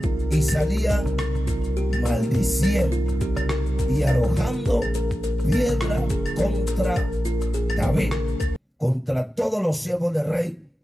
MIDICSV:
0, 0, Header, 1, 6, 480
1, 0, Start_track
1, 0, Tempo, 576923
1, 32, Time_signature, 4, 2, 24, 8
1, 7123, End_track
2, 0, Start_track
2, 0, Title_t, "Kalimba"
2, 0, Program_c, 0, 108
2, 30, Note_on_c, 0, 65, 72
2, 160, Note_off_c, 0, 65, 0
2, 269, Note_on_c, 0, 67, 74
2, 400, Note_off_c, 0, 67, 0
2, 503, Note_on_c, 0, 70, 76
2, 637, Note_off_c, 0, 70, 0
2, 746, Note_on_c, 0, 70, 73
2, 878, Note_off_c, 0, 70, 0
2, 985, Note_on_c, 0, 70, 79
2, 1118, Note_off_c, 0, 70, 0
2, 1225, Note_on_c, 0, 65, 69
2, 1358, Note_off_c, 0, 65, 0
2, 1470, Note_on_c, 0, 67, 77
2, 1600, Note_off_c, 0, 67, 0
2, 1710, Note_on_c, 0, 70, 64
2, 1840, Note_off_c, 0, 70, 0
2, 1952, Note_on_c, 0, 70, 70
2, 2081, Note_off_c, 0, 70, 0
2, 2186, Note_on_c, 0, 70, 74
2, 2318, Note_off_c, 0, 70, 0
2, 2429, Note_on_c, 0, 65, 84
2, 2559, Note_off_c, 0, 65, 0
2, 2673, Note_on_c, 0, 67, 75
2, 2802, Note_off_c, 0, 67, 0
2, 2915, Note_on_c, 0, 70, 80
2, 3043, Note_off_c, 0, 70, 0
2, 3157, Note_on_c, 0, 70, 70
2, 3283, Note_off_c, 0, 70, 0
2, 3401, Note_on_c, 0, 70, 79
2, 3526, Note_off_c, 0, 70, 0
2, 3637, Note_on_c, 0, 65, 64
2, 3763, Note_off_c, 0, 65, 0
2, 3879, Note_on_c, 0, 68, 77
2, 4004, Note_off_c, 0, 68, 0
2, 4119, Note_on_c, 0, 70, 77
2, 4245, Note_off_c, 0, 70, 0
2, 4358, Note_on_c, 0, 70, 83
2, 4484, Note_off_c, 0, 70, 0
2, 4598, Note_on_c, 0, 70, 78
2, 4724, Note_off_c, 0, 70, 0
2, 4841, Note_on_c, 0, 65, 78
2, 4966, Note_off_c, 0, 65, 0
2, 5077, Note_on_c, 0, 68, 77
2, 5204, Note_off_c, 0, 68, 0
2, 5315, Note_on_c, 0, 70, 76
2, 5443, Note_off_c, 0, 70, 0
2, 5561, Note_on_c, 0, 70, 67
2, 5686, Note_off_c, 0, 70, 0
2, 5798, Note_on_c, 0, 70, 77
2, 5924, Note_off_c, 0, 70, 0
2, 6035, Note_on_c, 0, 65, 76
2, 6162, Note_off_c, 0, 65, 0
2, 6276, Note_on_c, 0, 68, 75
2, 6403, Note_off_c, 0, 68, 0
2, 6519, Note_on_c, 0, 70, 73
2, 6644, Note_off_c, 0, 70, 0
2, 6754, Note_on_c, 0, 70, 77
2, 6882, Note_off_c, 0, 70, 0
2, 6987, Note_on_c, 0, 70, 73
2, 7119, Note_off_c, 0, 70, 0
2, 7123, End_track
3, 0, Start_track
3, 0, Title_t, "Synth keys"
3, 0, Program_c, 1, 88
3, 0, Control_c, 1, 64, 127
3, 13, Note_on_c, 1, 55, 70
3, 22, Note_on_c, 1, 60, 65
3, 32, Note_on_c, 1, 63, 72
3, 42, Note_on_c, 1, 70, 84
3, 45, Control_c, 1, 64, 0
3, 178, Control_c, 1, 64, 127
3, 718, Note_off_c, 1, 55, 0
3, 722, Note_off_c, 1, 60, 0
3, 727, Note_off_c, 1, 63, 0
3, 732, Note_off_c, 1, 70, 0
3, 737, Note_on_c, 1, 55, 83
3, 745, Note_on_c, 1, 60, 73
3, 751, Note_on_c, 1, 63, 73
3, 759, Note_on_c, 1, 70, 90
3, 896, Note_off_c, 1, 55, 0
3, 900, Note_off_c, 1, 60, 0
3, 903, Note_off_c, 1, 63, 0
3, 907, Note_off_c, 1, 70, 0
3, 1213, Note_on_c, 1, 55, 77
3, 1228, Note_on_c, 1, 60, 68
3, 1236, Note_on_c, 1, 63, 69
3, 1247, Note_on_c, 1, 70, 86
3, 1918, Note_off_c, 1, 55, 0
3, 1925, Note_off_c, 1, 60, 0
3, 1929, Note_off_c, 1, 63, 0
3, 1932, Note_on_c, 1, 55, 75
3, 1935, Note_off_c, 1, 70, 0
3, 1945, Note_on_c, 1, 60, 73
3, 1958, Note_on_c, 1, 63, 72
3, 1966, Note_on_c, 1, 70, 83
3, 2637, Note_off_c, 1, 55, 0
3, 2644, Note_off_c, 1, 60, 0
3, 2650, Note_off_c, 1, 63, 0
3, 2654, Note_off_c, 1, 70, 0
3, 2663, Note_on_c, 1, 55, 83
3, 2667, Note_on_c, 1, 60, 71
3, 2674, Note_on_c, 1, 63, 79
3, 2677, Note_on_c, 1, 70, 91
3, 2819, Note_off_c, 1, 55, 0
3, 2821, Note_off_c, 1, 60, 0
3, 2825, Note_off_c, 1, 63, 0
3, 2826, Note_off_c, 1, 70, 0
3, 3136, Note_on_c, 1, 55, 79
3, 3147, Note_on_c, 1, 60, 73
3, 3158, Note_on_c, 1, 63, 71
3, 3170, Note_on_c, 1, 70, 88
3, 3839, Note_off_c, 1, 55, 0
3, 3845, Note_off_c, 1, 60, 0
3, 3850, Note_off_c, 1, 63, 0
3, 3856, Note_off_c, 1, 70, 0
3, 3857, Note_on_c, 1, 53, 76
3, 3870, Note_on_c, 1, 58, 67
3, 3882, Note_on_c, 1, 62, 70
3, 3885, Control_c, 1, 64, 0
3, 3889, Note_on_c, 1, 70, 85
3, 4031, Control_c, 1, 64, 127
3, 4560, Note_off_c, 1, 53, 0
3, 4566, Note_off_c, 1, 58, 0
3, 4572, Note_off_c, 1, 62, 0
3, 4576, Note_off_c, 1, 70, 0
3, 4590, Note_on_c, 1, 53, 85
3, 4598, Note_on_c, 1, 58, 74
3, 4603, Note_on_c, 1, 62, 75
3, 4607, Note_on_c, 1, 70, 91
3, 4743, Note_off_c, 1, 53, 0
3, 4747, Note_off_c, 1, 58, 0
3, 4749, Note_off_c, 1, 62, 0
3, 4751, Note_off_c, 1, 70, 0
3, 5054, Note_on_c, 1, 53, 80
3, 5069, Note_on_c, 1, 58, 69
3, 5079, Note_on_c, 1, 62, 72
3, 5088, Note_on_c, 1, 70, 87
3, 5758, Note_off_c, 1, 53, 0
3, 5766, Note_off_c, 1, 58, 0
3, 5771, Note_off_c, 1, 62, 0
3, 5774, Note_on_c, 1, 53, 74
3, 5775, Note_off_c, 1, 70, 0
3, 5785, Note_on_c, 1, 58, 65
3, 5794, Note_on_c, 1, 62, 72
3, 5807, Note_on_c, 1, 70, 79
3, 6478, Note_off_c, 1, 53, 0
3, 6484, Note_off_c, 1, 58, 0
3, 6488, Note_off_c, 1, 62, 0
3, 6495, Note_off_c, 1, 70, 0
3, 6506, Note_on_c, 1, 53, 76
3, 6512, Note_on_c, 1, 58, 71
3, 6518, Note_on_c, 1, 62, 73
3, 6524, Note_on_c, 1, 70, 90
3, 6660, Note_off_c, 1, 53, 0
3, 6664, Note_off_c, 1, 58, 0
3, 6667, Note_off_c, 1, 62, 0
3, 6670, Note_off_c, 1, 70, 0
3, 7123, End_track
4, 0, Start_track
4, 0, Title_t, "Sub bass"
4, 0, Program_c, 2, 38
4, 30, Note_on_c, 2, 36, 93
4, 1791, Note_off_c, 2, 36, 0
4, 1954, Note_on_c, 2, 36, 99
4, 3713, Note_off_c, 2, 36, 0
4, 3877, Note_on_c, 2, 34, 100
4, 5078, Note_on_c, 2, 29, 94
4, 5091, Note_off_c, 2, 34, 0
4, 5261, Note_off_c, 2, 29, 0
4, 5314, Note_on_c, 2, 34, 97
4, 5750, Note_off_c, 2, 34, 0
4, 5796, Note_on_c, 2, 34, 97
4, 6951, Note_off_c, 2, 34, 0
4, 6995, Note_on_c, 2, 38, 83
4, 7123, Note_off_c, 2, 38, 0
4, 7123, End_track
5, 0, Start_track
5, 0, Title_t, "Darbuka"
5, 640, Note_on_c, 9, 62, 66
5, 723, Note_off_c, 9, 62, 0
5, 880, Note_on_c, 9, 63, 67
5, 882, Note_on_c, 9, 64, 80
5, 963, Note_off_c, 9, 63, 0
5, 965, Note_off_c, 9, 64, 0
5, 1124, Note_on_c, 9, 62, 58
5, 1125, Note_on_c, 9, 64, 82
5, 1207, Note_off_c, 9, 62, 0
5, 1208, Note_off_c, 9, 64, 0
5, 1706, Note_on_c, 9, 62, 48
5, 1710, Note_on_c, 9, 63, 82
5, 1789, Note_off_c, 9, 62, 0
5, 1793, Note_off_c, 9, 63, 0
5, 2319, Note_on_c, 9, 63, 55
5, 2402, Note_off_c, 9, 63, 0
5, 2565, Note_on_c, 9, 62, 60
5, 2648, Note_off_c, 9, 62, 0
5, 2799, Note_on_c, 9, 63, 80
5, 2800, Note_on_c, 9, 64, 90
5, 2883, Note_off_c, 9, 63, 0
5, 2883, Note_off_c, 9, 64, 0
5, 3525, Note_on_c, 9, 63, 65
5, 3608, Note_off_c, 9, 63, 0
5, 3631, Note_on_c, 9, 62, 53
5, 3632, Note_on_c, 9, 64, 79
5, 3714, Note_off_c, 9, 62, 0
5, 3715, Note_off_c, 9, 64, 0
5, 3769, Note_on_c, 9, 62, 46
5, 3852, Note_off_c, 9, 62, 0
5, 4488, Note_on_c, 9, 62, 58
5, 4571, Note_off_c, 9, 62, 0
5, 4733, Note_on_c, 9, 64, 81
5, 4734, Note_on_c, 9, 63, 67
5, 4816, Note_off_c, 9, 64, 0
5, 4817, Note_off_c, 9, 63, 0
5, 4970, Note_on_c, 9, 64, 99
5, 4974, Note_on_c, 9, 62, 54
5, 5053, Note_off_c, 9, 64, 0
5, 5057, Note_off_c, 9, 62, 0
5, 5554, Note_on_c, 9, 62, 47
5, 5554, Note_on_c, 9, 63, 73
5, 5637, Note_off_c, 9, 63, 0
5, 5638, Note_off_c, 9, 62, 0
5, 6171, Note_on_c, 9, 63, 58
5, 6254, Note_off_c, 9, 63, 0
5, 6407, Note_on_c, 9, 62, 60
5, 6491, Note_off_c, 9, 62, 0
5, 6636, Note_on_c, 9, 64, 93
5, 6638, Note_on_c, 9, 63, 71
5, 6720, Note_off_c, 9, 64, 0
5, 6721, Note_off_c, 9, 63, 0
5, 7123, End_track
6, 0, Start_track
6, 0, Title_t, "Drums"
6, 23, Note_on_c, 9, 82, 37
6, 32, Note_on_c, 9, 36, 123
6, 106, Note_off_c, 9, 82, 0
6, 115, Note_off_c, 9, 36, 0
6, 161, Note_on_c, 9, 82, 21
6, 244, Note_off_c, 9, 82, 0
6, 264, Note_on_c, 9, 82, 77
6, 348, Note_off_c, 9, 82, 0
6, 402, Note_on_c, 9, 75, 75
6, 402, Note_on_c, 9, 82, 32
6, 408, Note_on_c, 9, 36, 57
6, 485, Note_off_c, 9, 75, 0
6, 485, Note_off_c, 9, 82, 0
6, 491, Note_off_c, 9, 36, 0
6, 508, Note_on_c, 9, 82, 44
6, 592, Note_off_c, 9, 82, 0
6, 645, Note_on_c, 9, 82, 21
6, 728, Note_off_c, 9, 82, 0
6, 749, Note_on_c, 9, 82, 71
6, 753, Note_on_c, 9, 36, 98
6, 832, Note_off_c, 9, 82, 0
6, 836, Note_off_c, 9, 36, 0
6, 885, Note_on_c, 9, 82, 33
6, 969, Note_off_c, 9, 82, 0
6, 988, Note_on_c, 9, 37, 73
6, 988, Note_on_c, 9, 75, 72
6, 989, Note_on_c, 9, 82, 42
6, 1072, Note_off_c, 9, 37, 0
6, 1072, Note_off_c, 9, 75, 0
6, 1072, Note_off_c, 9, 82, 0
6, 1124, Note_on_c, 9, 82, 22
6, 1207, Note_off_c, 9, 82, 0
6, 1226, Note_on_c, 9, 82, 78
6, 1231, Note_on_c, 9, 36, 104
6, 1310, Note_off_c, 9, 82, 0
6, 1315, Note_off_c, 9, 36, 0
6, 1363, Note_on_c, 9, 82, 31
6, 1446, Note_off_c, 9, 82, 0
6, 1469, Note_on_c, 9, 82, 44
6, 1553, Note_off_c, 9, 82, 0
6, 1605, Note_on_c, 9, 75, 75
6, 1605, Note_on_c, 9, 82, 21
6, 1688, Note_off_c, 9, 75, 0
6, 1689, Note_off_c, 9, 82, 0
6, 1711, Note_on_c, 9, 82, 72
6, 1794, Note_off_c, 9, 82, 0
6, 1850, Note_on_c, 9, 82, 29
6, 1933, Note_off_c, 9, 82, 0
6, 1951, Note_on_c, 9, 82, 40
6, 1952, Note_on_c, 9, 36, 112
6, 2034, Note_off_c, 9, 82, 0
6, 2035, Note_off_c, 9, 36, 0
6, 2088, Note_on_c, 9, 82, 22
6, 2171, Note_off_c, 9, 82, 0
6, 2189, Note_on_c, 9, 75, 70
6, 2190, Note_on_c, 9, 82, 79
6, 2273, Note_off_c, 9, 75, 0
6, 2273, Note_off_c, 9, 82, 0
6, 2326, Note_on_c, 9, 82, 31
6, 2410, Note_off_c, 9, 82, 0
6, 2432, Note_on_c, 9, 82, 48
6, 2516, Note_off_c, 9, 82, 0
6, 2567, Note_on_c, 9, 82, 23
6, 2650, Note_off_c, 9, 82, 0
6, 2668, Note_on_c, 9, 82, 77
6, 2672, Note_on_c, 9, 36, 99
6, 2752, Note_off_c, 9, 82, 0
6, 2755, Note_off_c, 9, 36, 0
6, 2803, Note_on_c, 9, 75, 77
6, 2803, Note_on_c, 9, 82, 34
6, 2886, Note_off_c, 9, 75, 0
6, 2887, Note_off_c, 9, 82, 0
6, 2906, Note_on_c, 9, 37, 78
6, 2907, Note_on_c, 9, 82, 46
6, 2989, Note_off_c, 9, 37, 0
6, 2990, Note_off_c, 9, 82, 0
6, 3046, Note_on_c, 9, 82, 22
6, 3129, Note_off_c, 9, 82, 0
6, 3151, Note_on_c, 9, 82, 83
6, 3154, Note_on_c, 9, 36, 106
6, 3234, Note_off_c, 9, 82, 0
6, 3237, Note_off_c, 9, 36, 0
6, 3286, Note_on_c, 9, 82, 35
6, 3369, Note_off_c, 9, 82, 0
6, 3388, Note_on_c, 9, 75, 75
6, 3389, Note_on_c, 9, 82, 44
6, 3472, Note_off_c, 9, 75, 0
6, 3472, Note_off_c, 9, 82, 0
6, 3527, Note_on_c, 9, 82, 21
6, 3610, Note_off_c, 9, 82, 0
6, 3631, Note_on_c, 9, 82, 74
6, 3635, Note_on_c, 9, 36, 60
6, 3715, Note_off_c, 9, 82, 0
6, 3718, Note_off_c, 9, 36, 0
6, 3766, Note_on_c, 9, 82, 31
6, 3849, Note_off_c, 9, 82, 0
6, 3870, Note_on_c, 9, 82, 43
6, 3875, Note_on_c, 9, 36, 125
6, 3953, Note_off_c, 9, 82, 0
6, 3958, Note_off_c, 9, 36, 0
6, 4009, Note_on_c, 9, 75, 72
6, 4010, Note_on_c, 9, 82, 23
6, 4092, Note_off_c, 9, 75, 0
6, 4093, Note_off_c, 9, 82, 0
6, 4111, Note_on_c, 9, 82, 74
6, 4194, Note_off_c, 9, 82, 0
6, 4250, Note_on_c, 9, 82, 33
6, 4252, Note_on_c, 9, 36, 61
6, 4333, Note_off_c, 9, 82, 0
6, 4335, Note_off_c, 9, 36, 0
6, 4355, Note_on_c, 9, 82, 49
6, 4438, Note_off_c, 9, 82, 0
6, 4491, Note_on_c, 9, 82, 22
6, 4574, Note_off_c, 9, 82, 0
6, 4594, Note_on_c, 9, 75, 72
6, 4594, Note_on_c, 9, 82, 80
6, 4597, Note_on_c, 9, 36, 110
6, 4677, Note_off_c, 9, 75, 0
6, 4678, Note_off_c, 9, 82, 0
6, 4680, Note_off_c, 9, 36, 0
6, 4730, Note_on_c, 9, 82, 34
6, 4813, Note_off_c, 9, 82, 0
6, 4832, Note_on_c, 9, 37, 74
6, 4832, Note_on_c, 9, 82, 45
6, 4915, Note_off_c, 9, 37, 0
6, 4915, Note_off_c, 9, 82, 0
6, 4966, Note_on_c, 9, 82, 22
6, 5049, Note_off_c, 9, 82, 0
6, 5071, Note_on_c, 9, 82, 82
6, 5077, Note_on_c, 9, 36, 109
6, 5154, Note_off_c, 9, 82, 0
6, 5161, Note_off_c, 9, 36, 0
6, 5205, Note_on_c, 9, 75, 73
6, 5205, Note_on_c, 9, 82, 35
6, 5288, Note_off_c, 9, 75, 0
6, 5289, Note_off_c, 9, 82, 0
6, 5312, Note_on_c, 9, 82, 48
6, 5395, Note_off_c, 9, 82, 0
6, 5444, Note_on_c, 9, 82, 22
6, 5527, Note_off_c, 9, 82, 0
6, 5549, Note_on_c, 9, 82, 79
6, 5632, Note_off_c, 9, 82, 0
6, 5686, Note_on_c, 9, 82, 33
6, 5770, Note_off_c, 9, 82, 0
6, 5792, Note_on_c, 9, 75, 66
6, 5792, Note_on_c, 9, 82, 39
6, 5796, Note_on_c, 9, 36, 124
6, 5875, Note_off_c, 9, 75, 0
6, 5875, Note_off_c, 9, 82, 0
6, 5879, Note_off_c, 9, 36, 0
6, 5926, Note_on_c, 9, 82, 23
6, 6009, Note_off_c, 9, 82, 0
6, 6032, Note_on_c, 9, 82, 77
6, 6115, Note_off_c, 9, 82, 0
6, 6166, Note_on_c, 9, 82, 34
6, 6250, Note_off_c, 9, 82, 0
6, 6270, Note_on_c, 9, 82, 49
6, 6354, Note_off_c, 9, 82, 0
6, 6404, Note_on_c, 9, 75, 79
6, 6404, Note_on_c, 9, 82, 23
6, 6487, Note_off_c, 9, 75, 0
6, 6488, Note_off_c, 9, 82, 0
6, 6508, Note_on_c, 9, 82, 72
6, 6516, Note_on_c, 9, 36, 93
6, 6592, Note_off_c, 9, 82, 0
6, 6599, Note_off_c, 9, 36, 0
6, 6647, Note_on_c, 9, 82, 34
6, 6730, Note_off_c, 9, 82, 0
6, 6750, Note_on_c, 9, 37, 73
6, 6751, Note_on_c, 9, 82, 41
6, 6833, Note_off_c, 9, 37, 0
6, 6834, Note_off_c, 9, 82, 0
6, 6887, Note_on_c, 9, 82, 22
6, 6970, Note_off_c, 9, 82, 0
6, 6992, Note_on_c, 9, 75, 73
6, 6992, Note_on_c, 9, 82, 81
6, 6996, Note_on_c, 9, 36, 101
6, 7075, Note_off_c, 9, 75, 0
6, 7075, Note_off_c, 9, 82, 0
6, 7079, Note_off_c, 9, 36, 0
6, 7123, End_track
0, 0, End_of_file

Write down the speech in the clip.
Y salían maldiciendo y arrojando piedra contra David. contra todos los siervos del rey.